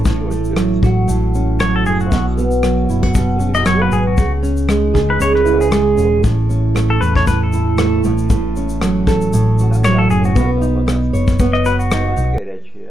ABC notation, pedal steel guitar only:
X:1
M:4/4
L:1/16
Q:"Swing 16ths" 1/4=116
K:F#dor
V:1 name="Pedal steel guitar"
z12 c A G F- | F z8 z2 d c B G F- | F z6 B c B2 G4- G | z4 z A B c B A4- A z2 |
z12 c A G F- | F z8 d B F4- F |]